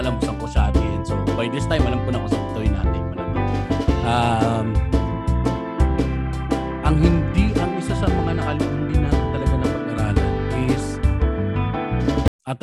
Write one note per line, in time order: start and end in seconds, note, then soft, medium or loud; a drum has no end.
0.00 0.52 C2 loud
0.00 0.10 E4 medium
0.00 0.10 B4 loud
0.00 closed hi-hat medium
0.05 0.18 E4 medium
0.22 0.47 D4 medium
0.22 0.39 G5 soft
0.22 snare loud
0.22 closed hi-hat medium
0.40 0.56 A5 medium
0.40 closed hi-hat soft
0.56 0.70 C2 medium
0.56 0.70 C4 medium
0.56 0.66 G5 medium
0.56 kick medium
0.56 closed hi-hat medium
0.66 0.91 C5 medium
0.74 1.00 F1 loud
0.74 0.96 F3 medium
0.74 0.97 C4 medium
0.74 1.24 E4 medium
0.74 0.97 E4 medium
0.74 0.98 A4 medium
0.74 kick medium
0.74 snare medium
0.74 closed hi-hat medium
1.08 1.34 G1 medium
1.08 1.21 F3 medium
1.08 1.21 C4 medium
1.08 1.21 E4 medium
1.08 1.22 A4 medium
1.08 closed hi-hat medium
1.27 1.66 F3 medium
1.27 1.67 C4 medium
1.27 1.76 E4 medium
1.27 1.67 E4 medium
1.27 1.67 A4 medium
1.27 snare medium
1.27 closed hi-hat medium
1.60 1.67 A1 medium
1.60 closed hi-hat medium
1.69 1.76 G#1 medium
1.69 closed hi-hat soft
1.79 2.19 F3 medium
1.79 2.19 C4 medium
1.79 2.19 D4 medium
1.79 2.03 G4 medium
1.79 2.19 G4 loud
1.79 kick loud
1.79 snare loud
1.79 closed hi-hat medium
2.13 2.26 F4 medium
2.13 closed hi-hat medium
2.31 2.71 F3 medium
2.31 2.71 C4 medium
2.31 2.72 D4 medium
2.31 2.56 E4 medium
2.31 2.72 G4 medium
2.31 snare loud
2.31 closed hi-hat medium
2.49 closed hi-hat soft
2.65 2.79 G1 medium
2.65 2.79 D4 medium
2.65 kick medium
2.65 closed hi-hat soft
2.83 3.09 F1 medium
2.83 3.06 F3 medium
2.83 3.06 C4 medium
2.83 3.06 E4 medium
2.83 3.07 A4 medium
2.83 kick medium
3.15 3.28 F3 medium
3.15 3.29 C4 medium
3.15 3.31 C4 medium
3.15 3.29 E4 medium
3.15 3.30 A4 medium
3.15 muted fingered electric bass stroke soft
3.28 3.34 G1 medium
3.35 3.61 G1 medium
3.35 3.75 F3 medium
3.35 3.60 B3 medium
3.35 3.75 B3 medium
3.35 3.76 D4 medium
3.35 3.76 G4 medium
3.35 3.52 B5 medium
3.53 3.70 G5 medium
3.53 snare medium
3.70 3.77 F#1 medium
3.70 3.83 E4 medium
3.70 3.87 E5 medium
3.70 snare medium
3.80 snare medium
3.87 4.71 F1 medium
3.87 4.28 F3 medium
3.87 4.28 A3 medium
3.87 4.28 C4 medium
3.87 4.12 F4 medium
3.87 5.78 A4 medium
3.87 4.29 A4 loud
3.87 8.04 C5 medium
3.87 5.78 A5 medium
3.87 kick loud
3.87 snare loud
3.87 crash medium
4.21 4.35 E4 medium
4.21 closed hi-hat medium
4.40 4.80 F3 medium
4.40 4.80 A3 medium
4.40 4.80 C4 medium
4.40 4.65 D4 medium
4.40 4.81 A4 medium
4.40 snare loud
4.40 closed hi-hat medium
4.75 4.88 F1 medium
4.75 4.88 C4 medium
4.75 kick medium
4.75 closed hi-hat medium
4.92 5.18 A1 medium
4.92 5.32 F3 medium
4.92 5.33 A3 medium
4.92 5.33 C4 medium
4.92 5.42 E4 medium
4.92 5.33 A4 medium
4.92 kick medium
4.92 snare loud
4.92 closed hi-hat medium
5.27 5.53 B1 medium
5.27 kick medium
5.27 closed hi-hat medium
5.44 5.79 F3 medium
5.44 5.79 A3 medium
5.44 5.78 C4 medium
5.44 5.95 E4 medium
5.44 5.80 A4 medium
5.44 snare loud
5.44 closed hi-hat medium
5.78 5.87 C2 medium
5.78 6.39 E3 medium
5.78 6.39 G3 medium
5.78 6.39 C4 medium
5.78 8.05 G4 medium
5.78 6.40 G4 medium
5.78 8.04 E5 medium
5.78 12.21 G5 medium
5.78 kick loud
5.78 closed hi-hat medium
5.89 5.96 C#2 medium
5.98 6.81 C2 medium
5.98 6.22 C4 medium
5.98 snare loud
5.98 closed hi-hat medium
6.33 6.46 G4 medium
6.33 closed hi-hat medium
6.49 6.89 E3 medium
6.49 6.90 G3 medium
6.49 6.90 C4 medium
6.49 6.75 E4 medium
6.49 6.90 G4 medium
6.49 snare loud
6.49 closed hi-hat medium
6.85 6.98 C2 medium
6.85 6.98 D4 medium
6.85 kick medium
6.85 closed hi-hat medium
7.02 7.28 G1 medium
7.02 7.42 E3 medium
7.02 7.42 G3 medium
7.02 7.43 C4 medium
7.02 7.43 D4 medium
7.02 kick medium
7.02 snare medium
7.02 closed hi-hat medium
7.37 7.64 A1 loud
7.37 7.50 C4 medium
7.37 kick medium
7.37 closed hi-hat medium
7.47 snare soft
7.55 7.95 E3 medium
7.55 7.95 G3 medium
7.55 7.79 C4 medium
7.55 7.96 C4 medium
7.55 7.96 G4 medium
7.55 snare loud
7.55 closed hi-hat medium
7.88 7.95 B1 medium
7.88 8.02 E4 medium
7.88 closed hi-hat medium
7.98 8.05 G#1 medium
8.07 8.47 D3 medium
8.07 8.47 A3 medium
8.07 8.48 B3 loud
8.07 8.32 G4 medium
8.07 8.48 G4 loud
8.07 12.22 A4 medium
8.07 12.22 B4 medium
8.07 12.22 D5 medium
8.07 kick loud
8.07 snare loud
8.07 closed hi-hat medium
8.41 8.54 E4 medium
8.41 closed hi-hat medium
8.59 8.99 D3 medium
8.59 8.99 A3 medium
8.59 9.00 B3 medium
8.59 8.84 D4 medium
8.59 9.00 F4 medium
8.59 snare loud
8.59 closed hi-hat loud
8.94 9.07 G1 loud
8.94 9.07 B3 medium
8.94 kick medium
8.94 closed hi-hat medium
9.11 9.37 E1 medium
9.11 9.51 D3 medium
9.11 9.51 A3 medium
9.11 9.51 B3 medium
9.11 9.61 E4 medium
9.11 9.52 G4 medium
9.11 kick medium
9.11 snare loud
9.11 closed hi-hat medium
9.46 9.72 F1 medium
9.46 kick medium
9.46 closed hi-hat medium
9.63 10.03 D3 medium
9.63 10.03 A3 medium
9.63 10.04 B3 medium
9.63 10.14 D4 medium
9.63 10.04 E4 medium
9.63 snare loud
9.63 closed hi-hat medium
9.98 10.05 G1 medium
9.98 closed hi-hat medium
10.08 10.14 G#1 medium
10.16 10.99 G1 medium
10.16 10.56 D3 loud
10.16 10.56 A3 medium
10.16 10.56 B3 loud
10.16 10.41 G4 medium
10.16 10.56 G4 loud
10.16 kick loud
10.16 snare loud
10.16 closed hi-hat medium
10.51 10.64 E4 medium
10.51 closed hi-hat medium
10.68 11.08 D3 medium
10.68 11.08 A3 medium
10.68 11.08 B3 medium
10.68 10.94 D4 medium
10.68 11.09 G4 medium
10.68 snare loud
10.68 closed hi-hat loud
11.03 11.16 G1 medium
11.03 11.16 D4 medium
11.03 kick loud
11.03 closed hi-hat medium
11.20 11.60 D3 medium
11.20 11.60 A3 medium
11.20 11.60 B3 medium
11.20 11.61 E4 medium
11.20 kick loud
11.38 11.51 G2 medium
11.55 11.62 G1 loud
11.55 11.69 B3 medium
11.55 11.72 B5 medium
11.65 11.71 A1 medium
11.73 12.12 D3 medium
11.73 12.13 A3 medium
11.73 12.13 B3 medium
11.73 11.98 B3 medium
11.73 12.13 E4 medium
11.73 12.22 G5 medium
11.91 12.04 B1 loud
12.08 12.15 D2 medium
12.08 12.21 E4 medium
12.08 snare loud
12.17 12.24 C#2 medium
12.17 snare medium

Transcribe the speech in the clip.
alam kung saan ko shati. And so, by this time, alam ko na kung saan ko to hinati, malamang. Um, ang hindi, ang isa sa mga naka, hindi natin talaga napag-aralan is at